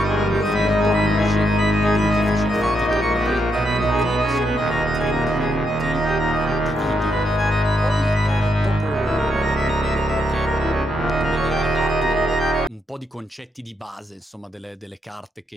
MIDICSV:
0, 0, Header, 1, 2, 480
1, 0, Start_track
1, 0, Key_signature, 5, "minor"
1, 0, Tempo, 515907
1, 399, Time_signature, 4, 2, 24, 8
1, 3763, Tempo, 534759
1, 6163, Tempo, 515464
1, 11707, End_track
2, 0, Start_track
2, 0, Title_t, "Pipe organ"
2, 0, Program_c, 0, 19
2, 0, Note_on_c, 0, 31, 80
2, 0, Note_on_c, 0, 43, 79
2, 29, Note_on_c, 0, 75, 76
2, 69, Note_on_c, 0, 56, 70
2, 141, Note_off_c, 0, 75, 0
2, 144, Note_on_c, 0, 70, 88
2, 209, Note_off_c, 0, 56, 0
2, 221, Note_on_c, 0, 55, 74
2, 254, Note_off_c, 0, 55, 0
2, 257, Note_off_c, 0, 70, 0
2, 273, Note_on_c, 0, 55, 77
2, 360, Note_off_c, 0, 31, 0
2, 361, Note_off_c, 0, 43, 0
2, 377, Note_off_c, 0, 55, 0
2, 385, Note_on_c, 0, 32, 89
2, 385, Note_on_c, 0, 44, 90
2, 389, Note_on_c, 0, 75, 87
2, 500, Note_off_c, 0, 75, 0
2, 508, Note_on_c, 0, 83, 97
2, 619, Note_off_c, 0, 83, 0
2, 629, Note_on_c, 0, 75, 85
2, 710, Note_on_c, 0, 63, 77
2, 739, Note_off_c, 0, 75, 0
2, 746, Note_on_c, 0, 68, 82
2, 855, Note_off_c, 0, 63, 0
2, 857, Note_off_c, 0, 68, 0
2, 865, Note_on_c, 0, 51, 64
2, 871, Note_on_c, 0, 83, 82
2, 980, Note_off_c, 0, 83, 0
2, 981, Note_on_c, 0, 75, 91
2, 1012, Note_off_c, 0, 51, 0
2, 1027, Note_on_c, 0, 52, 66
2, 1095, Note_off_c, 0, 75, 0
2, 1101, Note_on_c, 0, 68, 72
2, 1167, Note_off_c, 0, 52, 0
2, 1185, Note_on_c, 0, 51, 75
2, 1211, Note_off_c, 0, 51, 0
2, 1214, Note_off_c, 0, 68, 0
2, 1229, Note_on_c, 0, 51, 83
2, 1339, Note_off_c, 0, 51, 0
2, 1343, Note_on_c, 0, 63, 70
2, 1344, Note_on_c, 0, 75, 86
2, 1457, Note_off_c, 0, 75, 0
2, 1468, Note_on_c, 0, 83, 74
2, 1492, Note_off_c, 0, 63, 0
2, 1579, Note_off_c, 0, 83, 0
2, 1593, Note_on_c, 0, 75, 91
2, 1676, Note_on_c, 0, 63, 76
2, 1701, Note_off_c, 0, 75, 0
2, 1714, Note_on_c, 0, 68, 81
2, 1819, Note_off_c, 0, 63, 0
2, 1821, Note_off_c, 0, 68, 0
2, 1835, Note_on_c, 0, 51, 77
2, 1837, Note_on_c, 0, 83, 92
2, 1943, Note_off_c, 0, 83, 0
2, 1948, Note_on_c, 0, 75, 79
2, 1978, Note_off_c, 0, 51, 0
2, 1997, Note_on_c, 0, 52, 72
2, 2058, Note_off_c, 0, 75, 0
2, 2081, Note_on_c, 0, 68, 74
2, 2132, Note_off_c, 0, 52, 0
2, 2156, Note_on_c, 0, 51, 74
2, 2176, Note_off_c, 0, 51, 0
2, 2185, Note_off_c, 0, 68, 0
2, 2195, Note_on_c, 0, 51, 72
2, 2271, Note_off_c, 0, 32, 0
2, 2271, Note_off_c, 0, 44, 0
2, 2297, Note_off_c, 0, 51, 0
2, 2313, Note_on_c, 0, 34, 92
2, 2314, Note_on_c, 0, 46, 81
2, 2314, Note_on_c, 0, 75, 84
2, 2422, Note_off_c, 0, 75, 0
2, 2434, Note_on_c, 0, 85, 98
2, 2542, Note_off_c, 0, 85, 0
2, 2548, Note_on_c, 0, 75, 87
2, 2641, Note_on_c, 0, 63, 75
2, 2659, Note_off_c, 0, 75, 0
2, 2685, Note_on_c, 0, 67, 73
2, 2782, Note_off_c, 0, 63, 0
2, 2789, Note_off_c, 0, 67, 0
2, 2804, Note_on_c, 0, 85, 76
2, 2807, Note_on_c, 0, 58, 68
2, 2908, Note_off_c, 0, 85, 0
2, 2925, Note_on_c, 0, 75, 78
2, 2945, Note_off_c, 0, 58, 0
2, 2965, Note_on_c, 0, 59, 62
2, 3028, Note_off_c, 0, 75, 0
2, 3038, Note_on_c, 0, 67, 78
2, 3097, Note_off_c, 0, 59, 0
2, 3121, Note_on_c, 0, 58, 70
2, 3144, Note_off_c, 0, 67, 0
2, 3246, Note_off_c, 0, 34, 0
2, 3246, Note_off_c, 0, 46, 0
2, 3255, Note_off_c, 0, 58, 0
2, 3270, Note_on_c, 0, 47, 82
2, 3271, Note_on_c, 0, 35, 93
2, 3271, Note_on_c, 0, 75, 64
2, 3380, Note_off_c, 0, 75, 0
2, 3396, Note_on_c, 0, 83, 90
2, 3504, Note_off_c, 0, 83, 0
2, 3522, Note_on_c, 0, 75, 79
2, 3601, Note_on_c, 0, 63, 72
2, 3629, Note_off_c, 0, 75, 0
2, 3634, Note_on_c, 0, 68, 73
2, 3745, Note_off_c, 0, 68, 0
2, 3746, Note_off_c, 0, 63, 0
2, 3756, Note_on_c, 0, 83, 83
2, 3761, Note_on_c, 0, 59, 65
2, 3864, Note_off_c, 0, 83, 0
2, 3888, Note_on_c, 0, 75, 73
2, 3903, Note_off_c, 0, 59, 0
2, 3924, Note_on_c, 0, 61, 59
2, 3991, Note_off_c, 0, 75, 0
2, 4006, Note_on_c, 0, 68, 75
2, 4058, Note_off_c, 0, 61, 0
2, 4079, Note_on_c, 0, 59, 65
2, 4103, Note_off_c, 0, 59, 0
2, 4111, Note_off_c, 0, 68, 0
2, 4121, Note_on_c, 0, 59, 69
2, 4210, Note_off_c, 0, 47, 0
2, 4211, Note_off_c, 0, 35, 0
2, 4223, Note_off_c, 0, 59, 0
2, 4232, Note_on_c, 0, 27, 85
2, 4232, Note_on_c, 0, 75, 65
2, 4233, Note_on_c, 0, 39, 82
2, 4344, Note_off_c, 0, 75, 0
2, 4355, Note_on_c, 0, 82, 89
2, 4466, Note_off_c, 0, 82, 0
2, 4486, Note_on_c, 0, 75, 68
2, 4567, Note_on_c, 0, 63, 58
2, 4593, Note_off_c, 0, 75, 0
2, 4614, Note_on_c, 0, 68, 68
2, 4710, Note_off_c, 0, 63, 0
2, 4718, Note_off_c, 0, 68, 0
2, 4726, Note_on_c, 0, 82, 65
2, 4731, Note_on_c, 0, 46, 58
2, 4834, Note_off_c, 0, 82, 0
2, 4850, Note_on_c, 0, 75, 71
2, 4873, Note_off_c, 0, 46, 0
2, 4900, Note_on_c, 0, 47, 58
2, 4957, Note_off_c, 0, 75, 0
2, 4972, Note_on_c, 0, 68, 69
2, 5032, Note_off_c, 0, 47, 0
2, 5055, Note_on_c, 0, 46, 54
2, 5075, Note_off_c, 0, 46, 0
2, 5078, Note_off_c, 0, 68, 0
2, 5093, Note_on_c, 0, 46, 66
2, 5175, Note_off_c, 0, 27, 0
2, 5176, Note_off_c, 0, 39, 0
2, 5194, Note_off_c, 0, 46, 0
2, 5215, Note_on_c, 0, 39, 78
2, 5216, Note_on_c, 0, 75, 67
2, 5217, Note_on_c, 0, 27, 73
2, 5320, Note_off_c, 0, 75, 0
2, 5338, Note_on_c, 0, 82, 80
2, 5441, Note_off_c, 0, 82, 0
2, 5455, Note_on_c, 0, 75, 68
2, 5539, Note_on_c, 0, 63, 64
2, 5559, Note_off_c, 0, 75, 0
2, 5565, Note_on_c, 0, 67, 63
2, 5673, Note_off_c, 0, 67, 0
2, 5677, Note_off_c, 0, 63, 0
2, 5691, Note_on_c, 0, 46, 58
2, 5695, Note_on_c, 0, 82, 67
2, 5798, Note_off_c, 0, 82, 0
2, 5809, Note_on_c, 0, 75, 63
2, 5831, Note_off_c, 0, 46, 0
2, 5852, Note_on_c, 0, 47, 57
2, 5915, Note_off_c, 0, 75, 0
2, 5930, Note_on_c, 0, 67, 61
2, 5985, Note_off_c, 0, 47, 0
2, 6011, Note_on_c, 0, 46, 59
2, 6032, Note_off_c, 0, 46, 0
2, 6034, Note_off_c, 0, 67, 0
2, 6050, Note_on_c, 0, 46, 67
2, 6136, Note_off_c, 0, 39, 0
2, 6137, Note_off_c, 0, 27, 0
2, 6147, Note_off_c, 0, 46, 0
2, 6170, Note_on_c, 0, 32, 89
2, 6170, Note_on_c, 0, 44, 84
2, 6286, Note_on_c, 0, 51, 58
2, 6393, Note_off_c, 0, 51, 0
2, 6409, Note_on_c, 0, 63, 74
2, 6514, Note_off_c, 0, 63, 0
2, 6528, Note_on_c, 0, 71, 69
2, 6634, Note_off_c, 0, 71, 0
2, 6651, Note_on_c, 0, 75, 70
2, 6757, Note_off_c, 0, 75, 0
2, 6778, Note_on_c, 0, 80, 76
2, 6881, Note_off_c, 0, 80, 0
2, 6894, Note_on_c, 0, 75, 74
2, 6999, Note_off_c, 0, 75, 0
2, 7026, Note_on_c, 0, 83, 109
2, 7126, Note_off_c, 0, 83, 0
2, 7138, Note_on_c, 0, 75, 75
2, 7242, Note_off_c, 0, 75, 0
2, 7261, Note_on_c, 0, 83, 70
2, 7364, Note_off_c, 0, 83, 0
2, 7379, Note_on_c, 0, 75, 81
2, 7483, Note_off_c, 0, 75, 0
2, 7492, Note_on_c, 0, 83, 75
2, 7599, Note_off_c, 0, 83, 0
2, 7611, Note_on_c, 0, 80, 84
2, 7719, Note_off_c, 0, 80, 0
2, 7731, Note_on_c, 0, 75, 71
2, 7839, Note_off_c, 0, 75, 0
2, 7862, Note_on_c, 0, 63, 76
2, 7965, Note_off_c, 0, 63, 0
2, 7982, Note_on_c, 0, 51, 67
2, 8060, Note_off_c, 0, 32, 0
2, 8060, Note_off_c, 0, 44, 0
2, 8080, Note_off_c, 0, 51, 0
2, 8095, Note_on_c, 0, 25, 92
2, 8098, Note_on_c, 0, 37, 82
2, 8216, Note_on_c, 0, 49, 59
2, 8321, Note_off_c, 0, 49, 0
2, 8337, Note_on_c, 0, 64, 68
2, 8441, Note_off_c, 0, 64, 0
2, 8448, Note_on_c, 0, 70, 76
2, 8556, Note_off_c, 0, 70, 0
2, 8567, Note_on_c, 0, 73, 74
2, 8675, Note_off_c, 0, 73, 0
2, 8682, Note_on_c, 0, 82, 95
2, 8792, Note_off_c, 0, 82, 0
2, 8803, Note_on_c, 0, 76, 78
2, 8913, Note_off_c, 0, 76, 0
2, 8928, Note_on_c, 0, 82, 84
2, 9036, Note_off_c, 0, 82, 0
2, 9055, Note_on_c, 0, 76, 81
2, 9160, Note_off_c, 0, 76, 0
2, 9173, Note_on_c, 0, 82, 79
2, 9280, Note_off_c, 0, 82, 0
2, 9290, Note_on_c, 0, 76, 84
2, 9398, Note_off_c, 0, 76, 0
2, 9402, Note_on_c, 0, 82, 75
2, 9514, Note_off_c, 0, 82, 0
2, 9525, Note_on_c, 0, 73, 76
2, 9636, Note_off_c, 0, 73, 0
2, 9645, Note_on_c, 0, 70, 78
2, 9755, Note_off_c, 0, 70, 0
2, 9769, Note_on_c, 0, 64, 75
2, 9877, Note_off_c, 0, 64, 0
2, 9884, Note_on_c, 0, 49, 74
2, 9975, Note_off_c, 0, 25, 0
2, 9976, Note_off_c, 0, 37, 0
2, 9989, Note_off_c, 0, 49, 0
2, 10012, Note_on_c, 0, 39, 97
2, 10014, Note_on_c, 0, 27, 87
2, 10124, Note_on_c, 0, 46, 75
2, 10234, Note_off_c, 0, 46, 0
2, 10243, Note_on_c, 0, 63, 79
2, 10353, Note_off_c, 0, 63, 0
2, 10369, Note_on_c, 0, 70, 80
2, 10477, Note_off_c, 0, 70, 0
2, 10487, Note_on_c, 0, 73, 78
2, 10595, Note_off_c, 0, 73, 0
2, 10617, Note_on_c, 0, 79, 80
2, 10721, Note_off_c, 0, 79, 0
2, 10730, Note_on_c, 0, 75, 86
2, 10836, Note_off_c, 0, 75, 0
2, 10851, Note_on_c, 0, 82, 114
2, 10956, Note_off_c, 0, 82, 0
2, 10974, Note_on_c, 0, 75, 91
2, 11078, Note_off_c, 0, 75, 0
2, 11090, Note_on_c, 0, 82, 83
2, 11195, Note_off_c, 0, 82, 0
2, 11214, Note_on_c, 0, 75, 90
2, 11317, Note_off_c, 0, 75, 0
2, 11337, Note_on_c, 0, 82, 93
2, 11439, Note_off_c, 0, 82, 0
2, 11447, Note_on_c, 0, 79, 84
2, 11553, Note_off_c, 0, 79, 0
2, 11574, Note_on_c, 0, 73, 88
2, 11676, Note_off_c, 0, 73, 0
2, 11707, Note_off_c, 0, 27, 0
2, 11707, Note_off_c, 0, 39, 0
2, 11707, End_track
0, 0, End_of_file